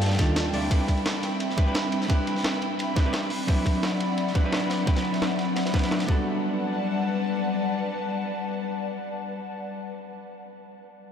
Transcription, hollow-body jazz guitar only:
Already playing: G3 D4 D#4 F4 A4
0.18 G3 D4 D#4 F4 A4
0.53 G3 C4 D4 E4 D5
0.70 G3 C4 D4 E4 B4
1.57 G3 C4 D4 E4 B4
1.66 G3 C4 D4 E4 B4
2.08 G3 C4 D4 E4 B4
2.96 G3 C4 D4 E4 B4
3.05 G3 C4 D4 E4 B4
3.47 F#3 C4 D4 E4 B4
4.34 F#3 C4 D4 E4 B4
4.43 F#3 C4 D4 E4 B4
4.86 F#3 C4 D4 E4 B4
5.73 F#3 C4 D4 E4 B4
6.07 G3 B3 D4 F#4 A4

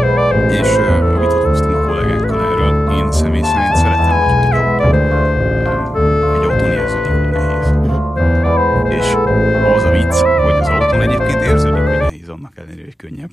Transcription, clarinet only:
0.03 C5
0.17 D5
0.31 C5
0.62 B4
0.75 C5
0.89 B4
1.02 A4
1.17 G#4
1.45 A4
1.88 G#4
2.24 B4
2.31 A4
3.43 A5
3.58 G#5
3.72 A5
4.12 G#5
4.52 E5
4.80 D5
4.93 C5
5.95 A4
6.50 C5
6.76 B4
7.32 B4
8.17 C5
8.44 D5
8.57 C5
8.85 C5
8.95 C5
8.99 B4
9.14 A4
9.27 C5
10.12 D5
10.26 E5
10.39 D5
10.61 F5
10.67 E5
10.81 D5
10.87 D5
10.92 C5
11.07 D5
11.20 C5
11.33 C5
11.48 A4
11.75 B4
11.87 C5
12.01 D5

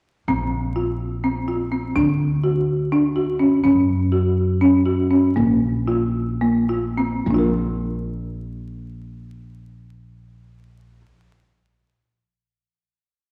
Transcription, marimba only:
0.28 C4
0.76 F4
1.24 C4
1.48 F4
1.72 C4
1.96 D4
2.44 F#4
2.92 D4
3.16 F#4
3.40 C#4
3.64 C#4
4.12 F#4
4.61 C#4
4.86 F#4
5.11 C#4
5.36 A#3
5.88 F4
6.41 A#3
6.69 F4
6.97 C4
7.26 A#3
7.31 D4 F4
7.38 A#4

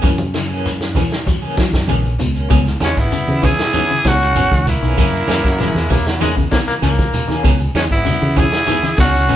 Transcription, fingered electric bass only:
0.04 F#2
1.58 F#3
1.74 F#2
1.89 A#1
2.20 C#2
2.51 C#2
2.82 E2
2.97 G#1
3.29 C#3
4.05 C#2
4.36 G#1
4.52 C#2
4.82 B1
4.98 F#2
5.29 F#2
5.45 F#2
5.75 E2
6.68 muted fingered electric bass stroke
6.82 C#2
7.45 C#2
7.75 E2
7.91 G#1
8.22 C#3
8.98 C#2
9.31 G#1

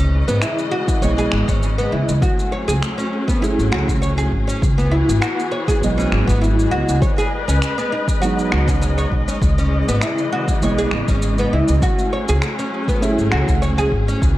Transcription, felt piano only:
1.01 E3 G#3 B3 D#5
3.40 A3 C#4 E4 G#4
5.80 F#3 G#3 B3
5.84 D#5
8.20 F#3 G#3 B3
8.24 D#4
10.60 E3 G#3 B3
10.64 D#5
13.00 A3 C#4 E4
13.04 G#4

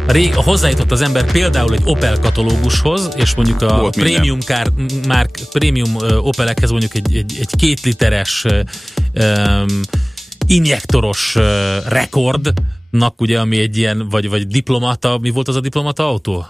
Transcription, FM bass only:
Already playing: D2
0.24 D2
0.72 D2
1.20 D2
1.68 D2
1.77 E1
1.92 D2
2.49 D2
3.36 F#1

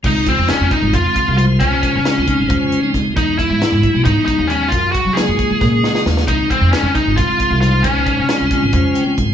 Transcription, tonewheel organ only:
0.03 C#3 F3 G#3 C4 D#4
0.25 C#3 F3 G#3 C4 F4
0.80 C#3 F3 G#3 C4 F4
1.36 C#3 F3 G#3 F4 C5
2.04 C#3 F3 G#3 C4 F4
2.24 C#3 F3 G#3 C4 D#4
2.47 C#3 F3 G#3 F4 C5
2.81 C#3 F3 G#3 C4 D#4
3.15 E3 F#3 G#3 B3 D#4
3.38 E3 F#3 G#3 B3 E4
3.93 E3 F#3 G#3 B3 D#4
4.48 E3 F#3 G#3 B3 D#4
5.15 C#3 F#3 G#3 A#3 F4
5.37 C#3 F#3 G#3 A#3 F4
5.59 C#3 F#3 G#3 A#3 C#4
5.83 D#5
5.92 C#3 F#3 G#3 A#3 F4
6.03 F5
6.26 C#3 F3 G#3 C4 D#4
6.48 C#3 F3 G#3 C4 D#4
7.05 C#3 F3 G#3 C4 F4
7.60 C#3 F3 G#3 D#4 C5
8.27 C#3 F3 G#3 C4 F4
8.50 C#3 F3 G#3 C4 F4
8.72 C#3 F3 G#3 F4 C5
8.95 G5
9.05 C#3 F3 G#3 C4 F4
9.17 G#5

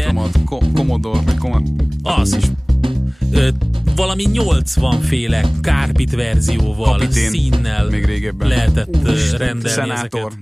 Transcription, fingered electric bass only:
0.08 F2
0.35 D#2
0.49 muted fingered electric bass stroke
0.61 D#2
0.75 D#3
0.87 D#2
1.13 D#2
1.54 D2
2.17 G2
2.43 C2
2.58 muted fingered electric bass stroke
2.69 C2
2.83 C3
2.95 C2
3.21 C2
3.61 A#1
4.25 C2
4.51 D#2
4.66 muted fingered electric bass stroke
4.77 D#2
4.92 D#3
5.03 D#2
5.29 D#2
5.69 D2
6.34 D#2
6.59 C2
6.75 muted fingered electric bass stroke
6.85 C2
7.00 C3
7.12 C2
7.38 C2
7.78 A#1
8.42 A#1
8.67 D#2
8.84 muted fingered electric bass stroke
8.94 D#2
9.09 D#3
9.21 D#2

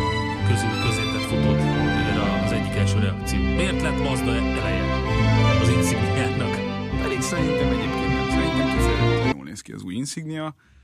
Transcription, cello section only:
Already playing: F2
0.40 G2
0.85 A2
1.31 D3
1.76 F2
2.24 G2
2.73 G2
3.21 C3
3.67 C3
4.14 C3
4.60 C3
5.05 A2
5.50 F2
5.96 G2
6.91 C3
7.15 C3
7.38 C3
7.61 C3
7.84 C3
8.07 C3
8.31 C3
8.53 C3
8.76 A#2
8.99 A#2
9.23 C3

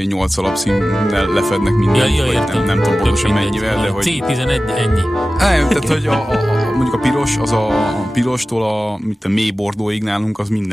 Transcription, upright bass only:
0.20 D2
0.67 A1
1.15 D2
1.63 A1
2.09 D2
2.56 A1
3.03 D2
3.51 B1
3.98 E2
4.45 B1
4.90 E2
5.36 B1
5.83 A1
6.29 A1
6.75 D2
7.23 A1
7.69 D2

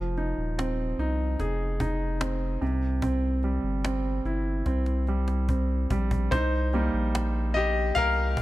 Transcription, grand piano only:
Already playing: F3
0.18 D#4
0.58 C4
0.99 D#4
1.40 G#4
1.80 D#4
2.21 C4
2.62 C3
3.03 C4
3.44 G3
3.85 C4
4.26 E4
4.66 C4
5.08 G3
5.49 C4
5.91 G3
6.31 D#4 C5
6.73 G3 A#3 D#4
7.54 G4 D#5
7.95 A#4 F5

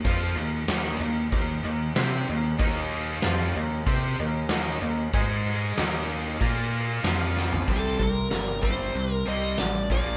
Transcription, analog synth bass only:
0.05 F2
0.36 D#2
0.68 D#2
1.00 D#2
1.32 D#2
1.65 D#2
1.96 C3
2.29 D#2
2.59 D#2
3.24 F2
3.56 D#2
3.87 C3
4.20 D#2
4.49 D#2
4.82 D#2
5.14 G#2
5.79 D#2
6.41 A#2
7.04 F2
7.68 C2
7.99 C2
8.32 G1
8.95 C2
9.28 C2
9.60 A1
9.91 A#1

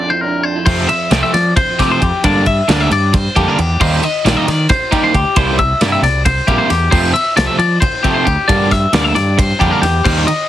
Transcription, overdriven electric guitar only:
0.67 C3 F3 A3 C4
0.89 muted overdriven electric guitar stroke
1.11 C3 F3 A3 C4
1.34 muted overdriven electric guitar stroke
1.56 muted overdriven electric guitar stroke
1.79 C3 F3 A3 C4
2.02 muted overdriven electric guitar stroke
2.24 D3 G3 A#3 D4
2.46 muted overdriven electric guitar stroke
2.68 D3 G3 A#3 D4
2.91 muted overdriven electric guitar stroke
3.14 muted overdriven electric guitar stroke
3.36 D3 G3 A#3 D4
3.59 muted overdriven electric guitar stroke
3.80 D#3 G3 A#3 D#4
4.03 muted overdriven electric guitar stroke
4.25 D#3 G3 A#3 D#4
4.47 muted overdriven electric guitar stroke
4.70 muted overdriven electric guitar stroke
4.92 D#3 G3 A#3 D#4
5.14 muted overdriven electric guitar stroke
5.37 C3 G3 A#3 E4
5.59 muted overdriven electric guitar stroke
5.81 C3 G3 A#3 E4
6.03 muted overdriven electric guitar stroke
6.26 muted overdriven electric guitar stroke
6.47 C3 G3 A#3 E4
6.70 muted overdriven electric guitar stroke
6.92 C3 F3 A3 C4
7.15 muted overdriven electric guitar stroke
7.37 C3 F3 A3 C4
7.59 muted overdriven electric guitar stroke
7.82 muted overdriven electric guitar stroke
8.04 C3 F3 A3 C4
8.27 muted overdriven electric guitar stroke
8.49 D3 G3 A#3 D4
8.72 muted overdriven electric guitar stroke
8.94 D3 G3 A#3 D4
9.17 muted overdriven electric guitar stroke
9.38 muted overdriven electric guitar stroke
9.60 D3 G3 A#3 D4
9.84 muted overdriven electric guitar stroke
10.06 D#3 G3 A#3 D#4
10.28 muted overdriven electric guitar stroke

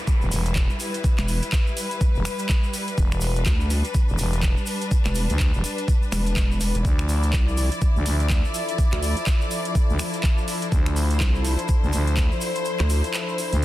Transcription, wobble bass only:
1.18 E1
3.46 D2
5.06 E1
6.12 E1
6.36 E1
6.75 E1
7.33 C2
8.93 D2
11.20 C2
12.80 D2

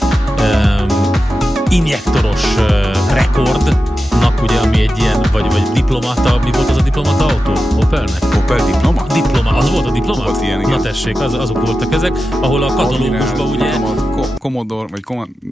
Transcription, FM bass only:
0.02 B1
0.27 F#1
0.53 C#2
0.90 F#2
1.41 E1
1.67 F#1
2.07 B1
2.33 F#1
2.58 C#2
2.95 F#2
3.09 F#1
3.61 C#2
4.12 B1
4.38 F#1
4.63 C#2
5.00 F#1
5.40 A1
5.51 F#2
5.77 F#1
6.17 B1
6.43 F#1
6.68 C#2
7.05 F#2
7.20 F#1
7.71 C#2
8.22 B1
8.48 F#1
8.73 C#2
9.25 F#1
9.61 F#1
9.87 F#1
11.92 F#1
13.97 F#1

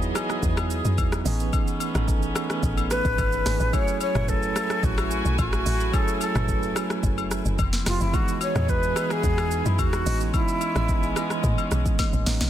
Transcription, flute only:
2.91 B4
3.74 C#5
4.01 C#5
4.29 A4
4.84 F#4
5.39 F#4
5.94 A4
6.22 A4
7.87 F4
8.01 E4
8.14 F#4
8.42 C#5
8.69 B4
9.11 G#4
9.66 E4
9.79 F#4
10.34 E4

